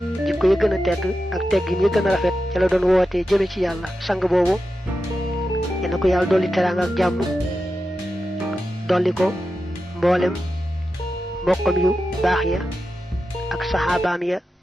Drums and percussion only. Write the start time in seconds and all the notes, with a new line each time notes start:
0.15 ride
0.33 ride
0.92 hi-hat pedal, ride
1.50 ride
1.92 snare
2.10 hi-hat pedal, ride
2.69 ride
3.28 hi-hat pedal, ride
3.68 snare
3.86 ride
4.45 snare, hi-hat pedal, ride
4.86 kick
5.04 ride
5.63 hi-hat pedal, ride
6.04 kick
6.22 ride
6.81 snare, hi-hat pedal
7.01 snare
7.21 snare
7.40 kick, crash
7.99 hi-hat pedal, ride
8.40 ride
8.58 ride
9.16 hi-hat pedal, ride
9.75 ride
10.35 hi-hat pedal, ride
10.94 ride
11.53 hi-hat pedal, ride
12.12 snare, ride
12.53 kick
12.71 hi-hat pedal, ride
13.12 kick
13.30 ride
13.71 kick
13.89 snare, hi-hat pedal, ride